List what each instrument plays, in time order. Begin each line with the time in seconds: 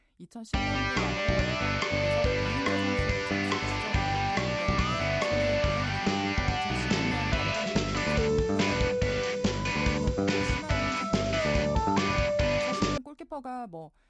0.54 picked electric bass G1, distorted electric guitar G3, analog synth lead G5, kick, open hi-hat
0.75 distorted electric guitar G3
0.96 picked electric bass B1, distorted electric guitar D4, analog synth lead D5, cross-stick, open hi-hat
1.18 distorted electric guitar G3
1.29 picked electric bass B1, kick
1.39 distorted electric guitar D4, analog synth lead E5, kick, open hi-hat
1.60 picked electric bass G1, distorted electric guitar B3
1.81 distorted electric guitar A4, analog synth lead D5, cross-stick, open hi-hat
1.92 picked electric bass G1
2.03 distorted electric guitar D4
2.24 picked electric bass G1, distorted electric guitar G3, analog synth lead B4, kick, open hi-hat
2.45 distorted electric guitar G3, analog synth lead B4
2.66 picked electric bass G2, distorted electric guitar D4, cross-stick, open hi-hat
2.88 distorted electric guitar G3
2.99 picked electric bass G1, kick
3.09 distorted electric guitar D4, kick, open hi-hat
3.29 picked electric bass G2, distorted electric guitar B3
3.50 distorted electric guitar A4, cross-stick, open hi-hat
3.62 picked electric bass G1
3.72 distorted electric guitar D4
3.93 picked electric bass G1, distorted electric guitar G3, analog synth lead G5, kick, open hi-hat
4.15 distorted electric guitar G3
4.37 picked electric bass B1, distorted electric guitar D4, analog synth lead D5, cross-stick, open hi-hat
4.58 distorted electric guitar G3
4.68 picked electric bass B1, kick
4.78 distorted electric guitar D4, analog synth lead E5, kick, open hi-hat
5.00 picked electric bass G1, distorted electric guitar B3
5.21 distorted electric guitar A4, analog synth lead D5, cross-stick, open hi-hat
5.32 picked electric bass G1
5.43 distorted electric guitar D4
5.62 picked electric bass G1, distorted electric guitar G3, analog synth lead D5, kick, open hi-hat
5.84 distorted electric guitar G3, analog synth lead G5
6.06 picked electric bass G2, distorted electric guitar D4, snare, open hi-hat
6.27 distorted electric guitar G3
6.38 picked electric bass G1, analog synth lead F#5, kick
6.48 distorted electric guitar D4, kick, open hi-hat
6.69 picked electric bass B1, distorted electric guitar B3
6.90 picked electric bass A1, distorted electric guitar A4, snare, open hi-hat
7.11 picked electric bass G1, distorted electric guitar D4
7.32 picked electric bass G1, distorted electric guitar G3 B3 D4 B4, analog synth lead E5, kick, crash
7.54 open hi-hat
7.66 snare
7.75 picked electric bass G1, snare, open hi-hat
7.87 snare
7.95 distorted electric guitar G3 B3 D4 B4, analog synth lead D5, open hi-hat
8.07 picked electric bass D2
8.17 analog synth lead A4, kick, open hi-hat
8.38 kick, open hi-hat
8.49 picked electric bass G2
8.59 distorted electric guitar G3 B3 D4 B4, analog synth lead B4, snare, open hi-hat
8.70 picked electric bass E1
8.81 kick, open hi-hat
9.02 picked electric bass G1, distorted electric guitar G3 B3 D4 B4, analog synth lead B4, kick, open hi-hat
9.23 open hi-hat
9.44 picked electric bass G1, snare, open hi-hat
9.65 distorted electric guitar G3 B3 D4 B4, open hi-hat
9.76 picked electric bass D2
9.86 kick, open hi-hat
10.07 kick, open hi-hat
10.18 picked electric bass G2
10.28 distorted electric guitar G3 B3 D4 B4, snare, open hi-hat
10.39 picked electric bass E1
10.49 kick, open hi-hat
10.70 picked electric bass G1, distorted electric guitar G3 B3 D4 B4, analog synth lead E5, kick, open hi-hat
10.92 open hi-hat
11.13 picked electric bass G1, snare, open hi-hat
11.25 snare
11.33 distorted electric guitar G3 B3 D4 B4, analog synth lead D5, open hi-hat
11.45 picked electric bass D2
11.55 kick, open hi-hat
11.75 analog synth lead A4, kick, open hi-hat
11.87 picked electric bass G2
11.96 distorted electric guitar G3 B3 D4 B4, analog synth lead D5, snare, open hi-hat
12.08 picked electric bass E1
12.18 kick, open hi-hat
12.39 picked electric bass G1, distorted electric guitar G3 B3 D4 B4, analog synth lead D5, kick, open hi-hat
12.61 open hi-hat
12.72 snare
12.82 picked electric bass G1, snare, open hi-hat
12.93 snare